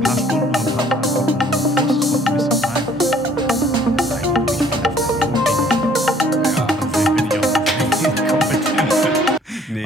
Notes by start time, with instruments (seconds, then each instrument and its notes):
Already playing: ambient pad C3 D#3 G3 C4, analog synth lead A#3
0.05 synth arpeggio sound G4, closed hi-hat, open hi-hat, low woodblock
0.17 synth arpeggio sound D#5, closed hi-hat
0.29 analog synth lead D#4, synth arpeggio sound G5, closed hi-hat
0.42 synth arpeggio sound C4
0.54 synth arpeggio sound D#5, closed hi-hat, open hi-hat, low woodblock
0.66 synth arpeggio sound D#4, snare
0.79 synth arpeggio sound D#5, snare, closed hi-hat
0.91 synth arpeggio sound C5, low woodblock
1.03 analog synth lead D4, synth arpeggio sound C5, closed hi-hat, open hi-hat
1.16 synth arpeggio sound C5, closed hi-hat
1.28 synth arpeggio sound D#4, closed hi-hat
1.40 synth arpeggio sound C4, analog synth lead D4, snare, low woodblock
1.53 synth arpeggio sound D#5, closed hi-hat, open hi-hat
1.65 synth arpeggio sound D#4
1.77 synth arpeggio sound C4, snare, closed hi-hat, low woodblock
1.90 synth arpeggio sound C4
2.02 synth arpeggio sound C5, closed hi-hat, open hi-hat
2.14 synth arpeggio sound C5
2.26 ambient pad C2 A#2 D3 F3 D4, analog synth lead D4, closed hi-hat, low woodblock
2.39 synth arpeggio sound A#3
2.50 synth arpeggio sound A#3, closed hi-hat, open hi-hat
2.62 synth arpeggio sound D5, closed hi-hat, low woodblock
2.75 synth arpeggio sound D4, snare, closed hi-hat
2.88 synth arpeggio sound A#3
3.00 analog synth lead C4, synth arpeggio sound F4, closed hi-hat, open hi-hat
3.13 synth arpeggio sound D5, low woodblock
3.25 synth arpeggio sound F5, closed hi-hat
3.37 analog synth lead C4, synth arpeggio sound A#4, snare
3.49 synth arpeggio sound A#3, closed hi-hat, open hi-hat, low woodblock
3.62 synth arpeggio sound D4
3.74 synth arpeggio sound A#3, snare, closed hi-hat
3.86 synth arpeggio sound A#3
3.98 synth arpeggio sound F4, closed hi-hat, open hi-hat, low woodblock
4.11 synth arpeggio sound D5, closed hi-hat
4.23 ambient pad C4, analog synth lead F4, synth arpeggio sound F5, closed hi-hat
4.36 synth arpeggio sound A#3, low woodblock
4.48 synth arpeggio sound D5, closed hi-hat, open hi-hat
4.60 synth arpeggio sound D4, snare
4.72 synth arpeggio sound D5, snare, closed hi-hat
4.85 synth arpeggio sound A#4, low woodblock
4.97 synth arpeggio sound A#4, analog synth lead A#4, closed hi-hat, open hi-hat
5.09 synth arpeggio sound A#4, closed hi-hat
5.21 synth arpeggio sound D4, closed hi-hat, low woodblock
5.34 synth arpeggio sound A#3, analog synth lead C5, snare
5.46 synth arpeggio sound D5, closed hi-hat, open hi-hat
5.58 synth arpeggio sound D4
5.71 synth arpeggio sound A#3, snare, closed hi-hat, low woodblock
5.83 synth arpeggio sound A#3
5.95 synth arpeggio sound A#4, closed hi-hat, open hi-hat
6.08 synth arpeggio sound A#4, low woodblock
6.20 ambient pad C3 D#3 G#3 D#4, analog synth lead D#4, closed hi-hat, riser, low woodblock
6.32 synth arpeggio sound C4, closed hi-hat
6.45 synth arpeggio sound C4, closed hi-hat, open hi-hat
6.57 synth arpeggio sound D#5, closed hi-hat, mid tom
6.69 synth arpeggio sound D#4, snare, closed hi-hat, low woodblock
6.82 synth arpeggio sound C4, closed hi-hat
6.94 analog synth lead D#4, synth arpeggio sound G#4, closed hi-hat, open hi-hat
7.06 synth arpeggio sound D#5, closed hi-hat, low woodblock
7.18 synth arpeggio sound G#5, closed hi-hat, mid tom
7.30 analog synth lead D#4, synth arpeggio sound C5, snare, closed hi-hat
7.43 synth arpeggio sound C4, closed hi-hat, open hi-hat
7.55 synth arpeggio sound D#4, closed hi-hat, low woodblock
7.66 synth arpeggio sound C4, snare, clap, closed hi-hat
7.80 synth arpeggio sound C4, closed hi-hat, mid tom
7.92 synth arpeggio sound G#4, closed hi-hat, open hi-hat, low woodblock
8.04 synth arpeggio sound D#5, closed hi-hat
8.17 analog synth lead D#4, synth arpeggio sound G#5, closed hi-hat
8.29 synth arpeggio sound C4, closed hi-hat
8.41 synth arpeggio sound D#5, closed hi-hat, mid tom, open hi-hat, low woodblock
8.54 synth arpeggio sound D#4, snare, closed hi-hat
8.66 synth arpeggio sound D#5, snare, closed hi-hat
8.78 synth arpeggio sound C5, closed hi-hat, low woodblock
8.90 analog synth lead D#4, synth arpeggio sound C5, closed hi-hat, open hi-hat
9.02 synth arpeggio sound C5, closed hi-hat, mid tom
9.15 synth arpeggio sound D#4, closed hi-hat
9.27 synth arpeggio sound C4, analog synth lead D#4, snare, closed hi-hat, low woodblock